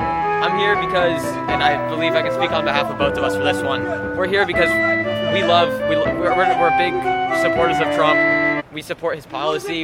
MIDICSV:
0, 0, Header, 1, 5, 480
1, 0, Start_track
1, 0, Tempo, 504202
1, 1424, Time_signature, 3, 2, 24, 8
1, 8206, End_track
2, 0, Start_track
2, 0, Title_t, "Recorder"
2, 0, Program_c, 0, 74
2, 0, Note_on_c, 0, 64, 75
2, 209, Note_off_c, 0, 64, 0
2, 216, Note_on_c, 0, 68, 82
2, 461, Note_on_c, 0, 66, 72
2, 476, Note_off_c, 0, 68, 0
2, 935, Note_off_c, 0, 66, 0
2, 935, Note_on_c, 0, 66, 74
2, 977, Note_on_c, 0, 64, 81
2, 987, Note_off_c, 0, 66, 0
2, 1894, Note_off_c, 0, 64, 0
2, 1899, Note_on_c, 0, 64, 74
2, 2847, Note_on_c, 0, 62, 65
2, 2862, Note_off_c, 0, 64, 0
2, 4072, Note_off_c, 0, 62, 0
2, 4314, Note_on_c, 0, 76, 94
2, 4766, Note_off_c, 0, 76, 0
2, 4795, Note_on_c, 0, 74, 96
2, 5271, Note_off_c, 0, 74, 0
2, 5287, Note_on_c, 0, 72, 90
2, 5515, Note_on_c, 0, 74, 99
2, 5529, Note_off_c, 0, 72, 0
2, 5748, Note_off_c, 0, 74, 0
2, 5754, Note_on_c, 0, 76, 89
2, 5811, Note_off_c, 0, 76, 0
2, 5986, Note_on_c, 0, 78, 107
2, 6229, Note_off_c, 0, 78, 0
2, 6236, Note_on_c, 0, 79, 120
2, 6698, Note_off_c, 0, 79, 0
2, 6704, Note_on_c, 0, 78, 115
2, 6935, Note_off_c, 0, 78, 0
2, 6941, Note_on_c, 0, 76, 111
2, 7192, Note_on_c, 0, 78, 106
2, 7206, Note_off_c, 0, 76, 0
2, 7428, Note_on_c, 0, 76, 96
2, 7442, Note_off_c, 0, 78, 0
2, 7459, Note_on_c, 0, 74, 105
2, 7469, Note_off_c, 0, 76, 0
2, 7662, Note_off_c, 0, 74, 0
2, 7668, Note_on_c, 0, 76, 110
2, 8139, Note_off_c, 0, 76, 0
2, 8147, Note_on_c, 0, 74, 97
2, 8206, Note_off_c, 0, 74, 0
2, 8206, End_track
3, 0, Start_track
3, 0, Title_t, "Recorder"
3, 0, Program_c, 1, 74
3, 0, Note_on_c, 1, 80, 120
3, 687, Note_off_c, 1, 80, 0
3, 710, Note_on_c, 1, 78, 107
3, 767, Note_off_c, 1, 78, 0
3, 934, Note_on_c, 1, 78, 86
3, 972, Note_on_c, 1, 76, 94
3, 981, Note_off_c, 1, 78, 0
3, 1167, Note_off_c, 1, 76, 0
3, 1173, Note_on_c, 1, 74, 99
3, 1230, Note_off_c, 1, 74, 0
3, 1406, Note_on_c, 1, 78, 113
3, 1657, Note_on_c, 1, 76, 92
3, 1671, Note_off_c, 1, 78, 0
3, 1692, Note_on_c, 1, 74, 100
3, 1702, Note_off_c, 1, 76, 0
3, 1860, Note_off_c, 1, 74, 0
3, 1866, Note_on_c, 1, 76, 98
3, 2129, Note_on_c, 1, 72, 93
3, 2143, Note_off_c, 1, 76, 0
3, 2369, Note_off_c, 1, 72, 0
3, 2375, Note_on_c, 1, 76, 84
3, 2412, Note_on_c, 1, 74, 91
3, 2422, Note_off_c, 1, 76, 0
3, 2614, Note_off_c, 1, 74, 0
3, 2620, Note_on_c, 1, 72, 79
3, 2677, Note_off_c, 1, 72, 0
3, 2869, Note_on_c, 1, 71, 90
3, 4058, Note_off_c, 1, 71, 0
3, 4342, Note_on_c, 1, 64, 87
3, 4782, Note_off_c, 1, 64, 0
3, 4804, Note_on_c, 1, 62, 91
3, 5271, Note_off_c, 1, 62, 0
3, 5277, Note_on_c, 1, 60, 77
3, 5501, Note_off_c, 1, 60, 0
3, 5507, Note_on_c, 1, 62, 89
3, 5747, Note_off_c, 1, 62, 0
3, 5752, Note_on_c, 1, 64, 95
3, 6000, Note_on_c, 1, 67, 92
3, 6014, Note_off_c, 1, 64, 0
3, 6044, Note_on_c, 1, 66, 100
3, 6053, Note_off_c, 1, 67, 0
3, 6231, Note_off_c, 1, 66, 0
3, 6236, Note_on_c, 1, 67, 97
3, 6710, Note_on_c, 1, 66, 94
3, 6725, Note_off_c, 1, 67, 0
3, 6950, Note_off_c, 1, 66, 0
3, 6956, Note_on_c, 1, 64, 86
3, 7191, Note_on_c, 1, 66, 96
3, 7205, Note_off_c, 1, 64, 0
3, 7411, Note_off_c, 1, 66, 0
3, 7417, Note_on_c, 1, 62, 90
3, 7659, Note_off_c, 1, 62, 0
3, 7670, Note_on_c, 1, 64, 93
3, 8143, Note_on_c, 1, 62, 83
3, 8157, Note_off_c, 1, 64, 0
3, 8206, Note_off_c, 1, 62, 0
3, 8206, End_track
4, 0, Start_track
4, 0, Title_t, "Cello"
4, 0, Program_c, 2, 42
4, 0, Note_on_c, 2, 52, 80
4, 946, Note_on_c, 2, 48, 70
4, 960, Note_off_c, 2, 52, 0
4, 1417, Note_off_c, 2, 48, 0
4, 1422, Note_on_c, 2, 47, 78
4, 2383, Note_on_c, 2, 45, 67
4, 2397, Note_off_c, 2, 47, 0
4, 2858, Note_off_c, 2, 45, 0
4, 2864, Note_on_c, 2, 43, 69
4, 4105, Note_off_c, 2, 43, 0
4, 4320, Note_on_c, 2, 45, 82
4, 5724, Note_off_c, 2, 45, 0
4, 5763, Note_on_c, 2, 48, 80
4, 7166, Note_off_c, 2, 48, 0
4, 7193, Note_on_c, 2, 50, 98
4, 8206, Note_off_c, 2, 50, 0
4, 8206, End_track
5, 0, Start_track
5, 0, Title_t, "Frame drum"
5, 0, Note_on_c, 9, 64, 82
5, 91, Note_off_c, 9, 64, 0
5, 700, Note_on_c, 9, 64, 54
5, 795, Note_off_c, 9, 64, 0
5, 932, Note_on_c, 9, 64, 49
5, 1028, Note_off_c, 9, 64, 0
5, 1177, Note_on_c, 9, 64, 54
5, 1272, Note_off_c, 9, 64, 0
5, 1414, Note_on_c, 9, 64, 84
5, 1509, Note_off_c, 9, 64, 0
5, 2137, Note_on_c, 9, 64, 53
5, 2233, Note_off_c, 9, 64, 0
5, 2381, Note_on_c, 9, 64, 49
5, 2476, Note_off_c, 9, 64, 0
5, 2621, Note_on_c, 9, 64, 46
5, 2716, Note_off_c, 9, 64, 0
5, 2867, Note_on_c, 9, 64, 88
5, 2962, Note_off_c, 9, 64, 0
5, 3597, Note_on_c, 9, 64, 48
5, 3692, Note_off_c, 9, 64, 0
5, 3834, Note_on_c, 9, 64, 53
5, 3930, Note_off_c, 9, 64, 0
5, 4074, Note_on_c, 9, 64, 52
5, 4170, Note_off_c, 9, 64, 0
5, 4312, Note_on_c, 9, 64, 80
5, 4407, Note_off_c, 9, 64, 0
5, 5038, Note_on_c, 9, 64, 54
5, 5133, Note_off_c, 9, 64, 0
5, 5762, Note_on_c, 9, 64, 84
5, 5857, Note_off_c, 9, 64, 0
5, 6488, Note_on_c, 9, 64, 55
5, 6583, Note_off_c, 9, 64, 0
5, 7194, Note_on_c, 9, 64, 75
5, 7289, Note_off_c, 9, 64, 0
5, 7911, Note_on_c, 9, 64, 51
5, 8006, Note_off_c, 9, 64, 0
5, 8206, End_track
0, 0, End_of_file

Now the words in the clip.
I'm here because, and I believe I can speak on behalf of both of us for this one. We're here because we love, we, we're, we're big supporters of Trump. we support his policy.